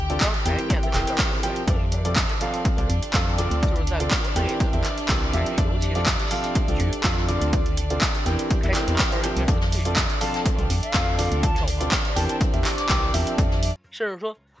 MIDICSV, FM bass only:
0, 0, Header, 1, 2, 480
1, 0, Start_track
1, 0, Key_signature, -1, "major"
1, 0, Tempo, 487805
1, 1650, Time_signature, 4, 2, 24, 8
1, 13542, End_track
2, 0, Start_track
2, 0, Title_t, "FM bass"
2, 0, Program_c, 0, 39
2, 0, Note_on_c, 0, 38, 92
2, 182, Note_off_c, 0, 38, 0
2, 450, Note_on_c, 0, 40, 82
2, 557, Note_off_c, 0, 40, 0
2, 930, Note_on_c, 0, 28, 86
2, 1037, Note_off_c, 0, 28, 0
2, 1648, Note_on_c, 0, 41, 102
2, 2225, Note_off_c, 0, 41, 0
2, 2737, Note_on_c, 0, 36, 89
2, 2832, Note_off_c, 0, 36, 0
2, 2849, Note_on_c, 0, 41, 98
2, 2957, Note_off_c, 0, 41, 0
2, 3089, Note_on_c, 0, 41, 95
2, 3425, Note_off_c, 0, 41, 0
2, 3456, Note_on_c, 0, 38, 95
2, 4021, Note_off_c, 0, 38, 0
2, 4289, Note_on_c, 0, 40, 78
2, 4397, Note_off_c, 0, 40, 0
2, 4656, Note_on_c, 0, 40, 88
2, 4752, Note_off_c, 0, 40, 0
2, 5009, Note_on_c, 0, 36, 96
2, 5214, Note_off_c, 0, 36, 0
2, 5249, Note_on_c, 0, 40, 92
2, 5357, Note_off_c, 0, 40, 0
2, 5489, Note_on_c, 0, 41, 100
2, 6065, Note_off_c, 0, 41, 0
2, 6576, Note_on_c, 0, 36, 91
2, 6672, Note_off_c, 0, 36, 0
2, 6689, Note_on_c, 0, 41, 100
2, 6797, Note_off_c, 0, 41, 0
2, 6930, Note_on_c, 0, 41, 99
2, 7266, Note_off_c, 0, 41, 0
2, 7297, Note_on_c, 0, 38, 96
2, 7862, Note_off_c, 0, 38, 0
2, 8129, Note_on_c, 0, 40, 82
2, 8237, Note_off_c, 0, 40, 0
2, 8498, Note_on_c, 0, 40, 89
2, 8593, Note_off_c, 0, 40, 0
2, 8736, Note_on_c, 0, 40, 89
2, 8832, Note_off_c, 0, 40, 0
2, 9217, Note_on_c, 0, 36, 98
2, 9312, Note_off_c, 0, 36, 0
2, 9329, Note_on_c, 0, 41, 104
2, 9905, Note_off_c, 0, 41, 0
2, 10415, Note_on_c, 0, 36, 90
2, 10512, Note_off_c, 0, 36, 0
2, 10530, Note_on_c, 0, 41, 97
2, 10637, Note_off_c, 0, 41, 0
2, 10768, Note_on_c, 0, 41, 99
2, 11105, Note_off_c, 0, 41, 0
2, 11136, Note_on_c, 0, 38, 96
2, 11701, Note_off_c, 0, 38, 0
2, 11969, Note_on_c, 0, 40, 81
2, 12077, Note_off_c, 0, 40, 0
2, 12337, Note_on_c, 0, 40, 86
2, 12433, Note_off_c, 0, 40, 0
2, 12689, Note_on_c, 0, 36, 95
2, 12894, Note_off_c, 0, 36, 0
2, 12930, Note_on_c, 0, 40, 96
2, 13038, Note_off_c, 0, 40, 0
2, 13169, Note_on_c, 0, 41, 101
2, 13542, Note_off_c, 0, 41, 0
2, 13542, End_track
0, 0, End_of_file